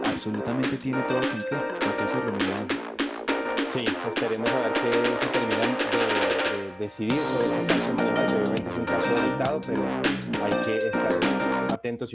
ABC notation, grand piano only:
X:1
M:4/4
L:1/16
Q:"Swing 16ths" 1/4=102
K:Cm
V:1 name="Grand piano"
z6 [CDEB] [CDEd] z2 [CDEB] z [CDEB] [CDEB] [CDEB] z | z6 [CDEB] [CDEB] z6 [CDEB] [CDEB] | [CDEB] [CDEB]3 [CDEB] [CDEB]3 [CDEB] [CDEB] [CDEB] [CDEB] z4 | [CDEB]6 [CDEB] [CDEB]4- [CDEB] [CDEB] [CDEB] [CDEB] z |
z6 [CDEB] [CDEd] z2 [CDEB] z [CDEB] [CDEB] [CDEB] z |]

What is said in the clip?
absolutamente tiene todo con qué, con qué hacerlo, Miguel Ángel. Sí, esperemos a ver qué se termina de, de, decidir sobre ese caso de Manimar, que obviamente es un caso delicado, pero hay que estar atentos